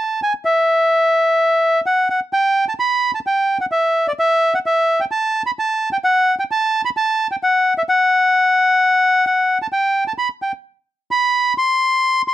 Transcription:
Already playing: A5
0.23 G#5
0.45 E5
1.86 F#5
2.10 F#5
2.33 G5
2.69 A5
2.80 B5
3.15 A5
3.27 G5
3.61 F#5
3.72 E5
4.08 D5
4.19 E5
4.54 F#5
4.66 E5
5.00 G5
5.11 A5
5.46 B5
5.59 A5
5.93 G5
6.04 F#5
6.39 G5
6.51 A5
6.85 B5
6.97 A5
7.31 G5
7.43 F#5
7.78 E5
7.89 F#5
9.27 F#5
9.62 A5
9.72 G5
10.08 A5
10.18 B5
10.42 G5
11.11 B5
11.58 C6
12.28 C6

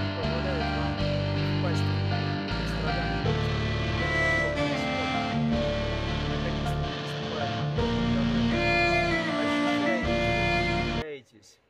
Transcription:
Already playing: G2 D3 G3 A#3 D4 F4 A#4 E5
0.22 D2 G2 D3 G3 A#3 E5
0.60 G2 D3 G3 G4 F5
0.97 G1 G2 D3 G3 D5
1.02 E3
1.35 G2 D3 G3
1.73 G2 D3 G3 A#3
2.11 G2 D3 G3 D4 F5
2.48 A1 G2 D3 G3 A#3
2.87 G2 D3 G3 G4 F5
3.24 D1 D2 A2 D3 F3 A3 F4 A4
3.28 D5 A5
3.82 D3 A3 F4
4.00 D2 A2 D3 A3 E4 F4 C5
4.39 D5, muted distorted electric guitar stroke
4.55 D3 A3 D4 F4
4.75 C4 D5
4.95 D3 A3 F4
5.14 A2 D3 A3 F4 F5
5.32 A#3, muted distorted electric guitar stroke
5.50 D1 D2 A2 D3 A3 F4 D5
6.07 D3 A3 F4
6.26 D2 A2 D3 A3 F4
6.65 F5, muted distorted electric guitar stroke
6.83 D3 A3 F4
7.21 D3 A3 F4
7.40 A2 D3 A3 F4 F5
7.59 muted distorted electric guitar stroke
7.77 D1 A#2 F3 A#3 D4 F4 A#4 D5 A#5
8.34 A#3 D4 F4 A#4
8.52 A#2 F3 A#3 D4 F4 A#4 D5
8.90 E5, muted distorted electric guitar stroke
9.09 A#3 D4 E4 F4 A#4
9.29 D4 E5
9.47 A#3 D4 F4 A#4
9.66 A#3 D4 F4 A#4 F5
9.85 E4, muted distorted electric guitar stroke
10.03 D1 A#2 F3 A#3 D4 F4 A#4 D5
10.60 A#3 D4 F4 A#4
10.79 A#2 F3 A#3 D4 F4 A#4

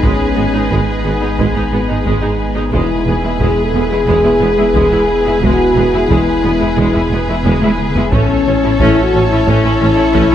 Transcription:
Already playing: G#1 G#3 B3 D#4 G#4 B4
0.03 G#1 G#2 G#3 C#4, taiko
0.36 G#1 G#2 G#3 B3
0.53 G#2 G#3 D#4
0.70 G#1 G#2 G#3 B3, taiko
1.04 G#1 G#2 G#3 B3
1.21 G#2 G#3 D#4
1.39 G#1 G#2 G#3, taiko
1.55 G#2 G#3 D#4
1.72 G#1 G#2 G#3 B3
1.89 G#2 G#3 D#4
2.05 G#1 G#2 G#3, taiko
2.22 G#2 G#3 D#4
2.56 G#2 G#3 D#4
2.72 E1 E2 G#3 B3 E4 G#4 B4, taiko
3.07 E1 E2 G#3 B3
3.23 E2 G#3 E4
3.40 E1 E2 G#3 G#4, taiko
3.63 A4
3.73 E1 E2 G#3 B3
3.84 G#4
3.91 E2 G#3 E4
4.07 E1 E2 G#3, taiko
4.24 E2 G#3 E4
4.41 E1 E2 G#3 B3
4.58 E2 G#3 E4
4.74 E1 E2 G#3, taiko
4.92 E2 G#3 E4
5.26 E2 G#3 E4
5.42 E1 E2 G#3 F#4, taiko
5.76 E1 E2 G#3 B3
5.93 E2 G#3 E4
6.09 E1 E2 G#3 E4, taiko
6.43 E1 E2 G#3 B3
6.60 E2 G#3 E4
6.76 E1 E2 G#3, taiko
6.94 E2 G#3 E4
7.11 E1 E2 G#3 B3
7.28 E2 G#3 E4
7.44 E1 E2 G#3, taiko mid
7.61 E2 G#3 E4, taiko high
7.79 taiko mid
7.95 E2 G#3 E4, taiko low
8.12 A1 A2 A3 C#4 E4 A4 C#5, taiko
8.46 A1 A2 C#4
8.64 A2 C#4 E4
8.79 A1 A2 A3 C#4 E4, taiko
9.02 F#4
9.14 A1 A2 C#4
9.25 E4
9.31 A2 C#4 E4
9.47 A1 A2 A3 C#4, taiko
9.64 A2 C#4 E4
9.81 A1 A2 C#4
9.97 A2 C#4 E4
10.13 A1 A2 A3 C#4, taiko
10.31 C#4 E4

